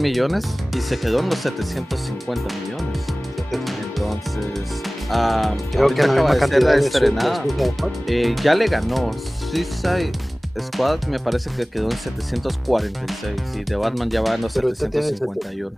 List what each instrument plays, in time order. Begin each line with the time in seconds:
Already playing: tine electric piano D4 F4 A4 B4
0.00 closed hi-hat
0.14 closed hi-hat, high tom
0.29 analog synth bass D2, closed hi-hat
0.44 analog synth bass D2, mid tom, open hi-hat
0.59 analog synth bass C#2, closed hi-hat, floor tom
0.73 analog synth bass C2, string section C3 F3 A#3 D4, tine electric piano D4 F4 G4 A#4, kick, closed hi-hat, crash
0.89 closed hi-hat
1.02 kick, closed hi-hat
1.18 analog synth bass C3, tine electric piano D4 F4 G4 A#4, closed hi-hat
1.31 snare, clap, closed hi-hat
1.47 tine electric piano D4 F4 G4 A#4, closed hi-hat
1.61 analog synth bass F2, kick, open hi-hat
1.77 closed hi-hat
1.91 analog synth bass C3, tine electric piano D4 F4 G4 A#4, kick, closed hi-hat
2.07 closed hi-hat
2.21 closed hi-hat
2.35 analog synth bass C2, tine electric piano D4 F4 G4 A#4, closed hi-hat
2.50 snare, clap, closed hi-hat
2.65 closed hi-hat
2.79 analog synth bass C#2, tine electric piano D4 F4 G4 A#4, closed hi-hat
2.94 kick, closed hi-hat
3.08 analog synth bass C2, tine electric piano D4 F4 G4 A#4, kick, closed hi-hat
3.24 closed hi-hat
3.38 kick, closed hi-hat
3.53 analog synth bass C3, tine electric piano D4 F4 G4 A#4, closed hi-hat
3.67 snare, clap, closed hi-hat
3.82 tine electric piano D4 F4 G4 A#4, closed hi-hat
3.96 analog synth bass F2, kick, open hi-hat
4.12 closed hi-hat
4.25 analog synth bass C2, tine electric piano D4 F4 G4 A#4, kick, closed hi-hat
4.42 closed hi-hat
4.56 analog synth bass A#1, closed hi-hat
4.70 tine electric piano D4 F4 G4 A#4, closed hi-hat
4.85 snare, clap, closed hi-hat
5.00 analog synth bass A#1, closed hi-hat
5.14 analog synth bass D2, tine electric piano D4 F4 G4 A#4, kick, closed hi-hat
5.30 analog synth bass C#2, closed hi-hat
5.43 analog synth bass C2, string section C4, tine electric piano D4 F4 G4 A#4, kick, closed hi-hat
5.59 closed hi-hat
5.72 kick, closed hi-hat
5.88 analog synth bass C3, tine electric piano D4 F4 G4 A#4, closed hi-hat
6.02 snare, clap, closed hi-hat
6.17 tine electric piano D4 F4 G4 A#4, closed hi-hat
6.32 analog synth bass F2, kick, open hi-hat
6.47 closed hi-hat
6.61 analog synth bass C3, tine electric piano D4 F4 G4 A#4, kick, closed hi-hat
6.77 closed hi-hat
6.91 closed hi-hat
7.06 analog synth bass C2, tine electric piano D4 F4 G4 A#4, closed hi-hat
7.20 snare, clap, closed hi-hat
7.36 closed hi-hat
7.49 analog synth bass C#2, tine electric piano D4 F4 G4 A#4, closed hi-hat
7.65 kick, closed hi-hat
7.79 analog synth bass C2, tine electric piano D4 F4 G4 A#4, kick, closed hi-hat
7.94 closed hi-hat
8.08 kick, closed hi-hat
8.24 analog synth bass C3, tine electric piano D4 F4 G4 A#4, closed hi-hat
8.37 snare, clap, closed hi-hat
8.53 tine electric piano D4 F4 G4 A#4, closed hi-hat
8.67 analog synth bass F2, kick, open hi-hat
8.82 closed hi-hat
8.96 analog synth bass C2, tine electric piano D4 F4 G4 A#4, kick, closed hi-hat
9.13 closed hi-hat
9.26 analog synth bass A#1, closed hi-hat
9.41 tine electric piano D4 F4 G4 A#4, closed hi-hat
9.55 snare, closed hi-hat
9.71 analog synth bass A#1, closed hi-hat
9.84 analog synth bass D2, tine electric piano D4 F4 G4 A#4, mid tom, open hi-hat
10.00 analog synth bass C#2, closed hi-hat, floor tom
10.14 analog synth bass C2, kick, closed hi-hat
10.30 closed hi-hat
10.43 kick, closed hi-hat
10.59 analog synth bass C3, closed hi-hat
10.73 snare, clap, closed hi-hat
10.88 analog synth bass C2, closed hi-hat
11.02 analog synth bass C3, kick, closed hi-hat
11.18 closed hi-hat
11.32 analog synth bass C3, kick, closed hi-hat
11.48 analog synth bass C3, closed hi-hat
11.62 closed hi-hat
11.77 analog synth bass C2, closed hi-hat
11.91 snare, clap, closed hi-hat
12.07 analog synth bass C2, closed hi-hat
12.20 analog synth bass D2, closed hi-hat
12.36 analog synth bass C#2, kick, closed hi-hat
12.50 analog synth bass C2, kick, closed hi-hat
12.65 closed hi-hat
12.78 kick, closed hi-hat
12.95 analog synth bass C3, closed hi-hat
13.08 snare, clap, closed hi-hat
13.24 analog synth bass C2, closed hi-hat
13.38 analog synth bass C3, kick, closed hi-hat
13.53 closed hi-hat
13.67 analog synth bass C3, kick, closed hi-hat
13.83 analog synth bass C3, closed hi-hat
13.97 closed hi-hat
14.12 analog synth bass C2, closed hi-hat
14.26 snare, clap, closed hi-hat
14.42 closed hi-hat
14.55 analog synth bass C#2, kick, closed hi-hat